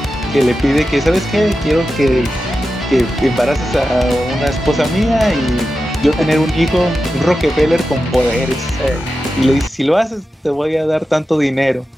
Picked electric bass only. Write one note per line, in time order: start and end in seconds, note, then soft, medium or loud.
0.04 0.16 D2 loud
0.23 0.35 A1 medium
0.42 0.54 D2 medium
0.60 0.71 C3 medium
0.78 1.01 A1 loud
1.15 1.27 A1 loud
1.33 1.45 E2 medium
1.52 1.64 C2 loud
1.71 1.82 E1 medium
1.89 2.00 A1 medium
2.07 2.19 A2 medium
2.26 2.38 B1 loud
2.44 2.56 B1 medium
2.64 2.75 B1 loud
2.81 2.93 B1 medium
3.00 3.12 B1 loud
3.18 3.30 F#1 medium
3.37 3.49 B1 medium
3.56 3.75 A2 loud
3.73 3.96 E1 loud
4.11 4.22 E1 medium
4.30 4.41 B1 medium
4.47 4.58 G1 loud
4.66 4.77 B1 medium
4.84 4.96 E1 medium
5.02 5.14 E2 medium
5.21 5.32 D2 loud
5.39 5.50 D2 medium
5.58 5.69 D2 loud
5.75 5.87 D2 medium
5.95 6.06 D2 loud
6.13 6.24 A1 medium
6.30 6.42 D2 medium
6.49 6.60 G#1 medium
6.68 6.90 A1 loud
7.03 7.15 A1 loud
7.21 7.33 E2 medium
7.41 7.52 E1 loud
7.59 7.70 B1 medium
7.77 7.88 E1 medium
7.96 8.07 E2 medium
8.14 8.31 E1 loud
8.33 8.50 E1 medium
8.51 8.68 D2 loud
8.69 8.86 G1 loud
8.88 9.04 E1 medium
9.05 9.22 E1 loud
9.25 9.41 G1 medium
9.43 9.60 E1 medium
9.60 9.67 A1 loud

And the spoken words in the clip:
que le pide que, ¿sabes qué? Quiero que, que embaraces a una esposa mía y yo tener un hijo, un Rockefeller con poderes. Eh, Y le dice, si lo haces, te voy a dar tanto dinero.